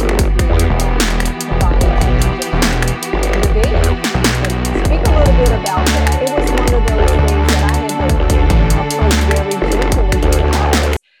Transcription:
Already playing: G1 E3 B3 F#4 G4
0.09 finger snap
0.19 kick, closed hi-hat
0.39 finger snap, kick, closed hi-hat
0.50 E2
0.59 closed hi-hat
0.70 E1
0.80 open hi-hat
1.00 snare, closed hi-hat
1.10 closed hi-hat
1.20 finger snap, closed hi-hat
1.25 closed hi-hat
1.41 closed hi-hat
1.51 E1
1.61 kick, closed hi-hat
1.71 E1
1.81 E1, kick, closed hi-hat
2.01 B1, kick, closed hi-hat
2.22 closed hi-hat
2.42 open hi-hat
2.52 E1
2.62 snare, closed hi-hat
2.73 closed hi-hat
2.82 finger snap, closed hi-hat
2.88 closed hi-hat
3.03 closed hi-hat
3.13 G1
3.23 closed hi-hat
3.33 finger snap
3.43 kick, closed hi-hat
3.64 finger snap, kick, closed hi-hat
3.74 E2
3.84 closed hi-hat
4.04 snare, open hi-hat
4.14 B1
4.24 snare, closed hi-hat
4.35 closed hi-hat
4.45 finger snap, closed hi-hat
4.50 closed hi-hat
4.65 closed hi-hat
4.75 F#1
4.85 kick, closed hi-hat
5.05 D2 D3 D4 A4, kick, closed hi-hat
5.20 A4
5.26 A1, kick, closed hi-hat
5.46 closed hi-hat
5.66 open hi-hat
5.77 D2
5.87 snare, closed hi-hat
5.97 closed hi-hat
6.07 finger snap, closed hi-hat
6.12 closed hi-hat
6.27 closed hi-hat
6.37 F#1
6.47 closed hi-hat
6.58 finger snap
6.68 kick, closed hi-hat
6.88 finger snap, kick, closed hi-hat
6.98 D2
7.08 closed hi-hat
7.18 D2
7.28 open hi-hat
7.49 snare, closed hi-hat
7.59 closed hi-hat
7.69 finger snap, closed hi-hat
7.74 closed hi-hat
7.89 closed hi-hat
8.00 D2
8.09 kick, closed hi-hat
8.20 D2
8.30 D2, kick, closed hi-hat
8.50 A1, kick, closed hi-hat
8.70 closed hi-hat
8.91 open hi-hat
9.01 D2
9.11 snare, closed hi-hat
9.21 closed hi-hat
9.31 finger snap, closed hi-hat
9.36 closed hi-hat
9.51 closed hi-hat
9.62 F#1
9.72 closed hi-hat
9.82 finger snap
9.92 kick, closed hi-hat
10.12 finger snap, kick, closed hi-hat
10.22 D2, closed hi-hat
10.33 closed hi-hat
10.43 D2
10.53 snare, open hi-hat
10.73 snare, closed hi-hat, reverse cymbal
10.83 closed hi-hat
10.93 finger snap, closed hi-hat

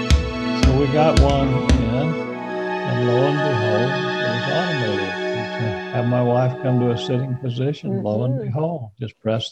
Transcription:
Already playing: B3 A4 E5 C#6
0.10 kick, closed hi-hat
0.25 closed hi-hat
0.36 open hi-hat
0.51 closed hi-hat
0.63 kick, snare
0.77 closed hi-hat
0.91 open hi-hat
1.05 closed hi-hat
1.17 kick, closed hi-hat
1.30 kick, open hi-hat
1.43 snare, open hi-hat
1.58 closed hi-hat
1.69 kick, snare
1.83 closed hi-hat
1.96 open hi-hat
2.10 closed hi-hat
2.22 F#4 D#5 G#5 A5

